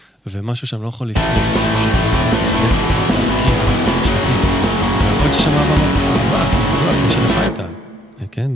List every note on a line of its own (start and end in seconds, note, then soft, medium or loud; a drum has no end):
1.16 1.29 A1 medium
1.16 1.34 A2 medium
1.16 1.35 E3 loud
1.16 1.35 A3 loud
1.16 kick loud
1.16 crash medium
1.35 1.49 A1 medium
1.35 1.55 A2 medium
1.35 1.56 E3 medium
1.35 1.56 A3 medium
1.35 kick medium
1.35 crash medium
1.54 1.67 A1 loud
1.54 1.74 A2 loud
1.54 1.74 E3 medium
1.54 1.75 A3 medium
1.54 snare loud
1.54 crash medium
1.74 1.86 A1 medium
1.74 1.93 A2 medium
1.74 1.93 E3 medium
1.74 1.94 A3 loud
1.74 crash medium
1.93 2.06 A1 loud
1.93 2.12 A2 loud
1.93 2.13 E3 loud
1.93 2.13 A3 loud
1.93 kick loud
1.93 crash medium
2.12 2.25 E1 loud
2.12 2.32 A2 medium
2.12 2.32 E3 medium
2.12 2.32 A3 medium
2.12 kick medium
2.12 crash medium
2.31 2.44 A1 medium
2.31 2.52 A2 medium
2.31 2.53 E3 loud
2.31 2.53 A3 loud
2.31 snare loud
2.31 crash medium
2.51 2.64 E1 loud
2.51 2.71 A2 medium
2.51 2.71 E3 loud
2.51 2.71 A3 loud
2.51 crash medium
2.70 2.83 G#1 medium
2.70 2.89 E2 medium
2.70 2.89 B2 loud
2.70 2.90 E3 medium
2.70 kick loud
2.70 crash medium
2.89 3.02 G#1 loud
2.89 3.09 E2 medium
2.89 3.10 B2 medium
2.89 3.09 E3 loud
2.89 kick loud
2.89 crash medium
3.08 3.22 G#1 medium
3.08 3.28 E2 medium
3.08 3.28 B2 medium
3.08 3.28 E3 loud
3.08 snare loud
3.08 crash medium
3.28 3.40 G#1 medium
3.28 3.47 E2 medium
3.28 3.47 B2 medium
3.28 3.47 E3 loud
3.28 crash medium
3.48 3.72 G#1 loud
3.48 3.66 E2 medium
3.48 3.67 B2 loud
3.48 3.67 E3 loud
3.48 kick loud
3.48 crash medium
3.67 3.85 E2 medium
3.67 3.85 B2 medium
3.67 3.85 E3 medium
3.67 kick medium
3.67 crash medium
3.86 3.98 F1 medium
3.86 4.04 E2 medium
3.86 4.04 B2 loud
3.86 4.04 E3 loud
3.86 snare loud
3.86 crash medium
4.05 4.17 F#1 medium
4.05 4.24 F#2 loud
4.05 4.23 C#3 loud
4.05 4.24 F#3 loud
4.05 kick loud
4.05 crash medium
4.24 4.36 F#1 medium
4.24 4.43 F#2 medium
4.24 4.43 C#3 loud
4.24 4.43 F#3 loud
4.24 crash medium
4.43 4.55 F#1 medium
4.43 4.62 F#2 medium
4.43 4.62 C#3 medium
4.43 4.63 F#3 medium
4.43 kick loud
4.43 crash medium
4.62 4.74 F#1 loud
4.62 4.82 F#2 loud
4.62 4.81 C#3 loud
4.62 4.82 F#3 loud
4.62 snare loud
4.62 crash medium
4.81 4.93 F#1 medium
4.81 4.99 F#2 medium
4.81 5.00 C#3 medium
4.81 5.00 F#3 loud
4.81 crash medium
5.00 5.12 F#1 loud
5.00 5.19 F#2 loud
5.00 5.19 C#3 loud
5.00 5.19 F#3 loud
5.00 kick loud
5.00 crash medium
5.20 5.32 C#2 loud
5.20 5.37 F#2 medium
5.20 5.38 C#3 medium
5.20 5.38 F#3 medium
5.20 kick medium
5.20 crash medium
5.38 5.51 F#1 loud
5.38 5.57 F#2 medium
5.38 5.57 C#3 loud
5.38 5.57 F#3 loud
5.38 snare loud
5.38 crash medium
5.57 5.69 C#2 loud
5.57 5.75 F#2 medium
5.57 5.76 C#3 medium
5.57 5.76 F#3 loud
5.57 crash medium
5.76 5.89 F#1 loud
5.76 5.95 F#2 loud
5.76 5.96 C#3 medium
5.76 5.96 F#3 loud
5.76 kick loud
5.76 crash loud
5.95 6.07 F#1 medium
5.95 6.14 F#2 medium
5.95 6.14 C#3 loud
5.95 6.14 F#3 medium
5.95 kick loud
5.95 crash medium
6.14 6.27 F#1 loud
6.14 6.33 F#2 loud
6.14 6.33 C#3 medium
6.14 6.33 F#3 loud
6.14 snare loud
6.14 crash medium
6.34 6.47 F#1 medium
6.34 6.52 F#2 medium
6.34 6.53 C#3 loud
6.34 6.53 F#3 medium
6.34 crash medium
6.52 6.77 F#1 medium
6.52 6.71 F#2 loud
6.52 6.71 C#3 loud
6.52 6.72 F#3 loud
6.52 kick loud
6.52 snare medium
6.72 6.90 F#2 medium
6.72 6.90 C#3 medium
6.72 6.91 F#3 medium
6.72 snare medium
6.91 7.03 C#2 medium
6.91 7.10 F#2 loud
6.91 7.10 C#3 loud
6.91 7.11 F#3 loud
6.91 snare medium
7.10 7.22 A1 loud
7.10 7.29 F#2 loud
7.10 7.29 C#3 medium
7.10 7.29 F#3 loud
7.10 snare medium
7.28 7.47 A1 medium
7.28 7.45 A2 loud
7.28 7.45 E3 loud
7.28 7.45 A3 loud
7.28 snare loud
7.28 china medium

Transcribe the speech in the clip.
ומשהו שם לא יכול לפרוץ, משהו שם לא יכול באמת להרקיע שחקים. נכון. ויכול להיות שיש שם אהבה, אהבה, כאילו גדולה, כמו שלך הייתה, כן?